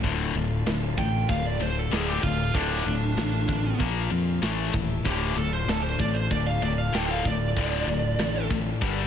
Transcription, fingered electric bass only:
0.04 0.31 D1 medium
0.35 0.62 D1 loud
0.67 0.93 D1 medium
0.98 1.25 A1 medium
1.29 1.56 D1 loud
1.59 1.87 D1 medium
1.91 2.18 D1 medium
2.23 2.50 D1 medium
2.54 2.81 D1 medium
2.86 3.13 D1 medium
3.17 3.71 A1 medium
3.81 4.07 A#1 loud
4.11 4.38 F2 loud
4.42 4.69 A1 medium
4.74 5.01 D#1 medium
5.06 5.33 D1 loud
5.36 5.63 D1 loud
5.68 5.95 D1 loud
5.99 6.26 A1 medium
6.31 6.58 D1 loud
6.62 6.89 D1 medium
6.94 7.21 D1 loud
7.26 7.52 D1 medium
7.57 7.83 D1 medium
7.87 8.14 D1 loud
8.18 8.72 A1 medium
8.82 9.06 G1 medium

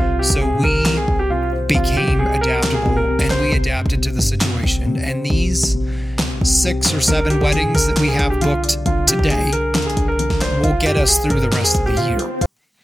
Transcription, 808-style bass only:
0.00 0.29 C2 loud
0.30 0.54 C2 loud
0.52 0.63 C3 loud
0.64 1.06 C2 loud
1.08 1.72 C2 loud
1.75 1.98 C2 loud
1.97 2.07 G3 medium
2.08 2.65 C2 loud
2.64 2.76 D#2 loud
2.75 2.85 C2 medium
2.86 3.18 C2 loud
3.19 3.51 C2 loud
3.52 3.76 C2 loud
3.75 3.85 G2 medium
3.86 4.10 C2 loud
4.08 4.19 A#1 loud
4.19 4.54 G2 loud
4.53 4.63 D#2 medium
4.64 4.87 C2 loud
4.86 4.99 D#3 loud
4.97 5.08 C2 loud
5.30 5.62 C2 loud
5.63 6.21 A#1 loud
6.19 6.32 D2 loud
6.30 6.41 A#1 medium
6.41 6.87 C2 loud
6.86 6.98 G2 loud
6.97 7.07 C2 loud
7.08 7.40 C2 loud
7.41 7.65 C2 loud
7.64 7.74 C3 loud
7.75 8.17 C2 loud
8.19 8.83 C2 loud
8.86 9.10 C2 loud
9.08 9.19 G3 loud
9.19 9.76 C2 loud
9.75 9.87 D#2 loud
9.86 9.96 C2 medium
9.97 10.29 C2 loud
10.30 10.62 C2 loud
10.64 10.87 C2 loud
10.86 10.96 G2 medium
10.97 11.21 C2 loud
11.19 11.30 A#1 loud
11.30 11.65 G2 loud
11.63 11.74 D#2 loud
11.75 11.98 C2 loud
11.97 12.09 D#3 loud
12.08 12.19 C2 loud
12.41 12.46 C2 loud

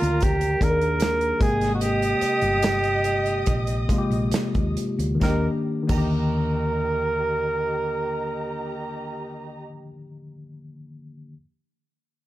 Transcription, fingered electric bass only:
0.02 0.54 D2 medium
0.61 1.32 D#2 medium
1.41 2.13 G#1 medium
2.22 muted fingered electric bass stroke soft
2.42 3.42 G1 medium
3.47 3.85 A#1 medium
4.10 4.30 A#1 medium
4.33 muted fingered electric bass stroke soft
4.55 4.75 D#2 medium
4.99 5.19 D2 medium
5.22 5.47 D#2 medium
5.89 9.69 D#2 medium

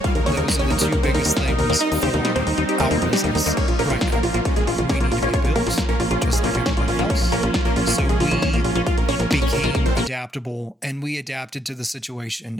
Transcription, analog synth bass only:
0.15 0.22 D#2 medium
0.26 0.33 D#2 loud
0.37 0.44 D#2 loud
0.59 0.66 D#2 medium
0.70 0.77 D#2 loud
0.81 0.88 D#2 medium
1.03 1.10 D#2 medium
1.15 1.21 D#2 loud
1.26 1.32 D#2 medium
1.48 1.54 D#2 medium
1.59 1.65 D#2 loud
1.70 1.76 D#2 loud
1.92 1.98 D#2 medium
2.03 2.09 D#2 loud
2.14 2.20 D#2 loud
2.36 2.42 D#2 medium
2.47 2.53 D#2 loud
2.58 2.64 D#2 loud
2.80 2.87 D#2 medium
2.91 2.98 D#2 loud
3.02 3.09 F2 medium
3.24 3.31 D#2 medium
3.35 3.42 D#2 loud
3.46 3.53 D#2 medium
3.68 3.75 A#1 medium
3.79 3.86 A#1 loud
3.90 3.97 A#1 loud
4.12 4.19 A#1 medium
4.23 4.30 A#1 loud
4.34 4.41 A#1 loud
4.56 4.63 A#1 medium
4.67 4.74 A#1 loud
4.78 4.85 A#1 medium
5.00 5.07 A#1 medium
5.11 5.18 A#1 loud
5.22 5.29 A#1 medium
5.44 5.51 A#1 medium
5.55 5.62 A#1 loud
5.67 5.73 A#1 loud
5.89 5.95 A#1 medium
6.00 6.06 A#1 loud
6.11 6.17 A#1 medium
6.33 6.39 A#1 medium
6.44 6.51 A#1 loud
6.55 6.62 A#1 medium
6.77 6.84 A#1 medium
6.88 6.95 A#1 loud
6.99 7.06 A#1 medium
7.21 7.28 A#1 medium
7.32 7.39 A#1 loud
7.43 7.50 A#1 loud
7.65 7.72 A#1 medium
7.76 7.83 A#1 loud
7.87 7.94 A#1 loud
8.09 8.16 A#1 medium
8.20 8.27 A#1 loud
8.31 8.38 A#1 loud
8.53 8.60 A#1 medium
8.64 8.71 A#1 loud
8.75 8.82 A#1 medium
8.97 9.04 A#1 medium
9.08 9.15 A#1 loud
9.19 9.26 A#1 loud
9.42 9.48 A#1 medium
9.53 9.59 A#1 loud
9.64 9.70 A#1 loud
9.86 9.92 A#1 medium
9.97 10.03 A#1 medium

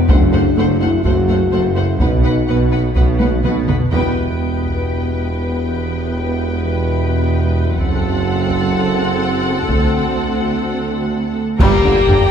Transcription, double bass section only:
0.09 0.51 F#1 medium
0.57 0.99 F#1 medium
1.04 1.47 F#1 medium
1.52 1.95 F#1 medium
2.01 2.43 B1 medium
2.49 2.91 B1 soft
2.97 3.39 B1 soft
3.44 3.87 B1 medium
3.92 7.72 E1 medium
7.76 9.65 F#1 medium
9.69 11.37 D2 soft
11.60 11.68 G1 medium
11.85 11.93 G1 medium
12.08 12.16 G1 medium

